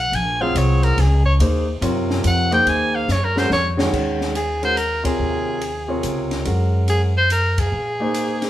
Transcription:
Already playing: B1
0.00 F#5
0.12 A#1 G#5, ride
0.41 F#3 C4 F4 G#4 F5
0.55 C2 C#5, hi-hat pedal, ride
0.83 A#4, ride
0.97 C#2 G#4, snare, ride
1.25 C#5, kick
1.39 D#2 A#3 D#4 G#4 C5, ride
1.81 F#2 C3 F4 A#4 C#5, hi-hat pedal, ride
2.10 snare
2.24 F2 F#5, hi-hat pedal, ride
2.51 A#3 D#4 G#4 C5 G5, ride
2.66 D#2 G#5, ride
2.95 F5
3.08 F#2 C#5, snare, hi-hat pedal
3.24 A#4
3.36 G#3 C#4 F#4 A#4 C5, snare
3.50 F2 C#5, snare
3.77 D#3 G#3 C#4 F#4 C#5, snare
3.93 D#2, kick, crash
4.21 snare
4.35 G#4, hi-hat pedal, ride
4.62 G#3 C#4 F#4 A#4 C5, ride
4.77 A#4, hi-hat pedal, ride
5.04 C3 F4 G#4 A#4 C#5, kick, ride
5.19 D#2
5.61 ride
5.88 C3 F4 A#4 C#5
6.03 C#2, hi-hat pedal, ride
6.31 snare, ride
6.45 F#2 G#3 C#4 F#4 A#4, ride
6.88 G#4, hi-hat pedal, ride
7.17 C5
7.30 A#4, hi-hat pedal, ride
7.58 G#4, kick, ride
7.72 A#2
8.00 A#3 D#4 G#4 C5
8.14 hi-hat pedal, ride
8.42 snare, ride

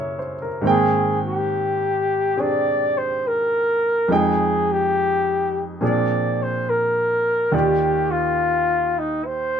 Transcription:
Already playing: F#2 C#3 A#3 E4 G#4 E5
0.00 C#5
0.19 C5
0.42 A#4
0.62 G#2 D#3 A#3 C4
0.67 G#4 G5
1.26 G4
2.37 C4 D4 G4 G#4
2.41 D5
2.98 C5
3.27 A#4
4.08 F2 F3 G#3 D#4 G5
4.13 G#4
4.72 G4
5.81 A#2 F3 C4 D4 G#4 D5
6.43 C5
6.70 A#4
7.52 D#2 D#3 F4 G4 D5
8.11 F4
8.98 D#4
9.25 C5

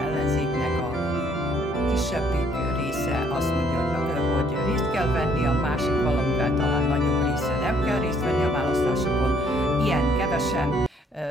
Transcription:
Already playing: G4
0.13 D2 D3 B4
0.53 E2 E3 C5
0.93 F2 F3 F4 D5
1.14 E4
1.34 D2 D3 F4
1.53 G4
1.74 B1 B2 A4 D5
2.14 B1 B2 G4
2.33 F4
2.54 C2 C3 E4 E5
2.94 D2 D3 F4
3.14 G4
3.34 E2 E3 E4 C5
3.75 F4
3.95 G4
4.15 D2 D3 G4 B4
4.55 C2 C3 B4 E5
4.75 A4
4.96 B1 B2 G4
5.16 A1 A2
5.37 B1 B2 E4
5.57 C2 C3
5.77 D2 D3 F#4 D5
5.98 B1 B2
6.18 C2 C3 G4
6.39 D2 D3
6.60 A4 F#5
6.80 E5
7.00 B4 D5
7.21 F#5
7.41 C2 C3 C5 E5
7.62 B1 B2
7.82 C2 C3 A4
8.02 D2 D3
8.22 E2 E3 F#4 D5
8.63 D2 D3 F#4
8.84 C2 C3
9.05 B1 B2 G4 D5
9.46 C2 C3 A4
9.67 D2 D3
9.88 B1 B2 B4
10.30 C2 C3
10.50 D2 D3
10.72 B1 B2 F#4 B4

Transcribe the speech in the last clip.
ellenzéknek a kisebbik része azt mondja, hogy, hogy részt kell venni, a másik valamivel talán nagyobb része nem kell részt venni a választásokon. Ilyen kevesen